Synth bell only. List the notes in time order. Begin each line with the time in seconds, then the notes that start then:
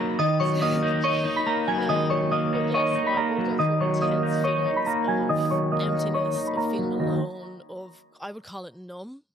0.19 D#5 D#6
0.40 C#5 C#6
0.62 D#5 D#6
1.04 C#5 C#6
1.36 B5 B6
1.47 A#5 A#6
1.68 G#5 G#6
1.89 D#5 D#6
2.10 C#5 C#6
2.32 D#5 D#6
2.74 C#5 C#6
3.07 B5 B6
3.17 A#5 A#6
3.59 D#5 D#6
3.81 C#5 C#6
4.02 D#5 D#6
4.44 C#5 C#6
4.76 B5 B6
4.86 A#5 A#6
5.08 G#5 G#6
5.29 D#5 D#6
5.51 C#5 C#6
5.72 D#5 D#6
6.14 C#5 C#6
6.47 B5 B6
6.57 A#5 A#6
7.00 A#6